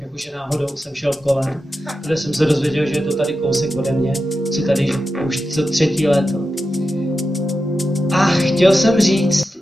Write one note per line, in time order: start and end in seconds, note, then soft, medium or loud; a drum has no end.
0.21 9.43 D3 medium
0.21 shaker soft
0.43 9.43 C4 medium
0.49 9.43 F4 medium
0.49 shaker medium
0.64 9.43 G3 medium
0.64 shaker soft
0.82 shaker soft
1.12 shaker medium
1.28 shaker soft
1.42 shaker soft
1.69 5.42 A#4 medium
1.69 shaker medium
1.89 shaker soft
2.04 shaker soft
2.34 shaker medium
2.50 shaker soft
2.64 shaker soft
2.94 shaker medium
3.11 shaker soft
3.24 shaker soft
3.55 shaker medium
3.71 shaker soft
3.85 shaker soft
4.15 shaker medium
4.31 shaker soft
4.46 shaker soft
4.76 shaker medium
4.92 shaker soft
5.07 shaker soft
5.23 9.43 C5 medium
5.37 shaker medium
5.53 shaker soft
5.67 shaker soft
5.97 shaker medium
6.13 shaker soft
6.28 shaker soft
6.58 shaker medium
6.74 shaker soft
6.88 shaker soft
7.18 shaker medium
7.35 shaker soft
7.49 shaker soft
7.79 shaker medium
7.95 shaker soft
8.10 shaker soft
8.40 shaker medium
8.57 shaker soft
8.70 shaker soft
9.01 shaker medium
9.17 shaker soft
9.31 shaker soft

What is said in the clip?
jakože náhodou jsem šel kolem, protože jsem se dozvěděl, že je to tady kousek ode mě, co tady už co třetí léto. A chtěl jsem říct